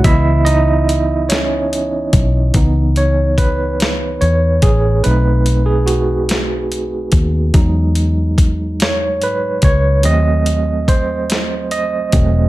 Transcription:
<<
  \new Staff \with { instrumentName = "Tine electric piano" } { \time 6/8 \key cis \minor \tempo 4. = 48 <e' e''>8 <dis' dis''>4 <cis' cis''>4 r8 | r8 cis''8 b'4 cis''8 gis'8 | b'8. gis'16 fis'4 r4 | r4. cis''8 b'8 cis''8 |
ees''4 c''4 ees''4 | }
  \new Staff \with { instrumentName = "Tine electric piano" } { \time 6/8 \key cis \minor <e b dis''>8 r2 r8 | <e b dis'>4. r4. | <a c' dis'>2. | <fis gis dis'>8 r2 r8 |
<fis a c'>2~ <fis a c'>8 <fis a c'>8 | }
  \new Staff \with { instrumentName = "Fingered electric bass" } { \clef bass \time 6/8 \key cis \minor cis,2~ cis,8 b,,8 | cis,2 e,8 a,,8 | b,,2~ b,,8 dis,8 | e,2 gis,8 cis,8 |
ees,2~ ees,8 e,,8 | }
  \new DrumStaff \with { instrumentName = "Drums" } \drummode { \time 6/8 <hh bd>8 hh8 hh8 <hh sn>8 hh8 <hh bd>8 | <hh bd>8 hh8 <hh bd>8 <hh sn>8 hh8 <hh bd>8 | hh8 hh8 hh8 <hh sn>8 hh8 <hh bd>8 | <hh bd>8 hh8 <hh bd>8 <hh sn>8 hh8 <hh bd>8 |
hh8 hh8 <hh bd>8 <hh sn>8 hh8 <hh bd>8 | }
>>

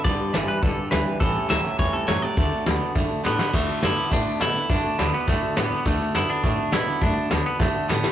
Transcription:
<<
  \new Staff \with { instrumentName = "Steel-string acoustic guitar" } { \time 4/4 \key d \major \tempo 4 = 207 <g d' g' b'>8 <d' g' b'>8 <g d' g' b'>8 <d' g' b'>8 <g d' g' b'>8 <d' g' b'>8 <g d' g' b'>8 <d' g' b'>8 | <a, e g cis' g' a'>8 <g cis' g' a'>8 <a, e g cis' g'>8 <g cis' g' a'>8 <g cis' g' a'>8 <g cis' g' a'>8 <a, e g cis' g' a'>8 <g cis' g' a'>8 | <d a d' fis' a'>8 <d' fis' a'>8 <d a d' fis' a'>8 <d' fis' a'>8 <a d' fis' a'>8 <d' fis' a'>8 <d a d' fis' a'>8 <d' fis' a'>8 | <d a d' fis' a'>8 <d' fis' a'>8 <d a d' fis' a'>8 <d' fis' a'>8 <a d' fis' a'>8 <d' fis' a'>8 <d a d' fis' a'>8 <d' fis' a'>8 |
<d a d' fis' a'>8 <d' fis' a'>8 <d a d' fis' a'>8 <d' fis' a'>8 <a d' fis' a'>8 <d' fis' a'>8 <d a d' fis' a'>8 <d' fis' a'>8 | <d a d' fis' a'>8 <d' fis' a'>8 <d a d' fis' a'>8 <d' fis' a'>8 <a d' fis' a'>8 <d' fis' a'>8 <d a d' fis' a'>8 <d' fis' a'>8 | <d a d' fis' a'>8 <d' fis' a'>8 <d a d' fis' a'>8 <d' fis' a'>8 <a d' fis' a'>8 <d' fis' a'>8 <d a d' fis' a'>8 <d' fis' a'>8 | }
  \new Staff \with { instrumentName = "Clean electric guitar" } { \time 4/4 \key d \major d''4. b'8 a'4 b'4 | a'4 e''4 cis''8 a'8 cis''8 d''8~ | d''2. b8 b8 | a4 e'4 d'4 e'4 |
d'4. b8 a4 b4 | a4 e'8 d'4. e'4 | d'4. b8 a4 b4 | }
  \new Staff \with { instrumentName = "Clean electric guitar" } { \clef bass \time 4/4 \key d \major <g, d>4 <g, e>4 <g, d>4 <g, e>4 | e4 <a, fis>4 <a, e>4 <a, fis>4 | <d a>4 <d b>4 <d a>4 <d b>4 | <d a>4 <d b>4 <d a>4 <d b>4 |
<d a>4 <d b>4 <d a>4 <d b>4 | <d a>4 <d b>4 <d a>4 <d b>4 | <d a>4 <d b>4 <d a>4 <d b>4 | }
  \new Staff \with { instrumentName = "Upright bass" } { \clef bass \time 4/4 \key d \major g,,8 r8 g,,8 r8 b,,8 r8 d,8 r8 | a,,8 r8 cis,8 r8 e,8 r8 fis,8 r8 | d,8 r8 d,8 r8 fis,8 r8 a,8 r8 | d,8 r8 fis,8 r8 a,8 r8 b,8 r8 |
fis,8 r8 d,8 r8 fis,8 r8 a,8 r8 | d,8 r8 fis,8 r8 a,8 r8 b,8 r8 | fis,8 r8 d,8 r8 fis,8 r8 a,8 r8 | }
  \new DrumStaff \with { instrumentName = "Drums" } \drummode { \time 4/4 <hh bd>4 <hh sn>8 hh8 <hh bd>4 <hh sn>8 hh8 | <hh bd>4 <hh sn>8 hh8 <hh bd>4 <hh sn>8 hh8 | <hh bd>4 <hh sn>8 hh8 <hh bd>4 sn8 sn8 | <cymc bd>4 <hh sn>8 hh8 <hh bd>4 <hh sn>8 hh8 |
<hh bd>4 <hh sn>8 hh8 <hh bd>4 <hh sn>8 hh8 | <hh bd>4 <hh sn>8 hh8 <hh bd>4 <hh sn>8 hh8 | <hh bd>4 <hh sn>8 hh8 <bd sn>4 sn8 sn8 | }
>>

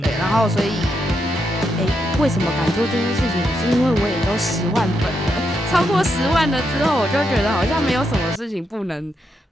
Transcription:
<<
  \new Staff \with { instrumentName = "Tonewheel organ" } { \time 4/4 \key a \minor \tempo 4 = 115 <e' c'' a''>1~ | <e' c'' a''>4 <d' g' g''>4 <e' c'' a''>2~ | <e' c'' a''>1~ | <e' c'' a''>4 <d' g' g''>4 <e' c'' a''>2 | }
  \new Staff \with { instrumentName = "Distorted electric guitar" } { \clef bass \time 4/4 \key a \minor <a, e a>8 <a, e>8 <a, e>8 <g, d g>8 <f c' f'>8 <a, e a>8 <a, e>8 <e b e'>8 | <a, e>8 <d a d'>8 <g d' g'>4 <f c' f'>8 <e b e'>8 <a, e>8 <a, e a>8 | <a, e a>8 <a, e>8 <a, e>8 <g, d g>8 <f c' f'>8 <a, e a>8 <a, e>8 <e b e'>8 | <a, e>8 <d a d'>8 <g d' g'>4 <f c' f'>8 <e b e'>8 <a, e>8 <a, e a>8 | }
  \new Staff \with { instrumentName = "Distorted electric guitar" } { \clef bass \time 4/4 \key a \minor <a, e a>8 <a, e>8 <a, e>8 <g, d g>8 <f c' f'>8 <a, e a>8 <a, e>8 <e b e'>8 | <a, e>8 <d a d'>8 <g d' g'>4 <f c' f'>8 <e b e'>8 <a, e>8 <a, e a>8 | <a, e a>8 <a, e>8 <a, e>8 <g, d g>8 <f c' f'>8 <a, e a>8 <a, e>8 <e b e'>8 | <a, e>8 <d a d'>8 <g d' g'>4 <f c' f'>8 <e b e'>8 <a, e>8 <a, e a>8 | }
  \new Staff \with { instrumentName = "Picked electric bass" } { \clef bass \time 4/4 \key a \minor a,,8 a,,8 a,,8 g,,8 f,8 a,,8 a,,8 e,8 | a,,8 d,8 g,4 f,8 e,8 a,,8 a,,8 | a,,8 a,,8 a,,8 g,,8 f,8 a,,8 a,,8 e,8 | a,,8 d,8 g,4 f,8 e,8 a,,8 a,,8 | }
  \new DrumStaff \with { instrumentName = "Drums" } \drummode { \time 4/4 <hho bd>8 hho8 <hho sn>8 <hho bd>8 <hho bd>8 hho8 <hho sn>8 <hho bd>8 | <hho bd>8 hho8 <hho sn>8 hho8 <hho bd>8 <hho bd>16 sn16 <hho sn>8 <hho bd>8 | <hho bd>8 hho8 <hho sn>8 <hho bd>8 <hho bd>8 hho8 <hho sn>8 <hho bd>8 | <hho bd>8 hho8 <hho sn>8 hho8 <hho bd>8 <hho bd>16 sn16 <hho sn>8 <hho bd>8 | }
>>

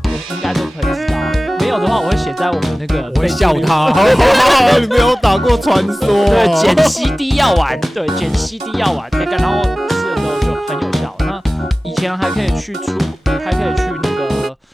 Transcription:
<<
  \new Staff \with { instrumentName = "Alto saxophone" } { \time 4/4 \key ees \minor \tempo 4 = 116 r4. des'16 ees'4 ges'16 aes'8 ges'8~ | ges'4 r2. | r1 | r1 |
r4. ees'16 ges'4 aes'16 bes'8 aes'8~ | aes'4 r2. | r4. des'16 ees'16 ges'8 ges'8 aes'8. aes'16 | }
  \new Staff \with { instrumentName = "Horn section" } { \time 4/4 \key ees \minor r1 | r1 | r1 | r2 r16 <bes ges' des''>16 r4. |
r1 | r1 | r1 | }
  \new Staff \with { instrumentName = "Tonewheel organ" } { \time 4/4 \key ees \minor <ees bes>16 r16 <des' f' ges'>16 <f' ges'>16 r8 <des' f' ges'>16 r8 <des' f' ges'>16 <ees bes>16 <des' f' ges'>16 r16 <des' f' ges'>16 <ees bes>16 <des' f' ges'>16 | <ees bes>16 <f' ges'>16 <des' f' ges'>16 r16 <ees bes>16 r16 <des' f' ges'>16 <f' ges'>16 r16 <des' f' ges'>16 r16 <ees bes>16 r8 <des' f' ges'>16 r16 | <ees bes>16 r16 <des' f' ges'>16 <f' ges'>16 r8 <des' f' ges'>16 r8 <des' f' ges'>16 <ees bes>16 <des' f' ges'>16 r16 <des' f' ges'>16 <ees bes>16 <des' f' ges'>16 | <ees bes>16 <f' ges'>16 <des' f' ges'>16 r16 <ees bes>16 r16 <des' f' ges'>16 <f' ges'>16 r16 <des' f' ges'>16 r16 <ees bes>16 r8 <des' f' ges'>16 r16 |
<ees bes>16 r16 <des' f' ges'>16 <f' ges'>16 r8 <des' f' ges'>16 r8 <des' f' ges'>16 <ees bes>16 <des' f' ges'>16 r16 <des' f' ges'>16 <ees bes>16 <des' f' ges'>16 | <ees bes>16 <f' ges'>16 <des' f' ges'>16 r16 <ees bes>16 r16 <des' f' ges'>16 <f' ges'>16 r16 <des' f' ges'>16 r16 <ees bes>16 r8 <des' f' ges'>16 r16 | <ees bes>16 r16 <des' f' ges'>16 <f' ges'>16 r8 <des' f' ges'>16 r8 <des' f' ges'>16 <ees bes>16 <des' f' ges'>16 r16 <des' f' ges'>16 <ees bes>16 <des' f' ges'>16 | }
  \new Staff \with { instrumentName = "Slap bass" } { \clef bass \time 4/4 \key ees \minor ees,16 r8 ges,16 ees,16 r16 ees16 r16 ees,8 r8 ges,16 r16 des,16 r16 | ees,16 r8 ges,16 ees,16 r16 ees16 r16 ees,8 r4 ges,16 des,16 | ees,16 r8 ges,16 ees,16 r16 ees16 r16 ees,8 r8 ges,16 r16 des,16 r16 | ees,16 r8 ges,16 ees,16 r16 ees16 r16 ees,8 r4 ges,16 des,16 |
ees,16 r8 ges,16 ees,16 r16 ees16 r16 ees,8 r8 ges,16 r16 des,16 r16 | ees,16 r8 ges,16 ees,16 r16 ees16 r16 ees,8 r4 ges,16 des,16 | ees,16 r8 ges,16 ees,16 r16 ees16 r16 ees,8 r8 ges,16 r16 des,16 r16 | }
  \new DrumStaff \with { instrumentName = "Drums" } \drummode { \time 4/4 <cymc bd>8 hh8 <hc hh sn>8 <hh bd>8 <hh bd>8 <hh bd>8 <hc hh sn>8 hho8 | <hh bd>8 hh8 <hc hh sn>8 <hh bd>8 <hh bd>8 <hh bd>8 <hc hh sn>8 hho8 | <hh bd>8 hh8 <hc hh sn>8 <hh bd>8 <hh bd>8 <hh bd>8 <hc hh sn>8 hho8 | <hh bd>8 hh8 <hc hh sn>8 <hh bd>8 <hh bd>8 <hh bd>8 <hc hh sn>8 hho8 |
<hh bd>8 hh8 <hc hh sn>8 <hh bd>8 <hh bd>8 <hh bd>8 <hc hh sn>8 hho8 | <hh bd>8 hh8 <hc hh sn>8 <hh bd>8 <hh bd>8 <hh bd>8 <hc hh sn>8 hho8 | <hh bd>8 hh8 <hc hh sn>8 <hh bd>8 <hh bd>8 <hh bd>8 <hc hh sn>8 hho8 | }
>>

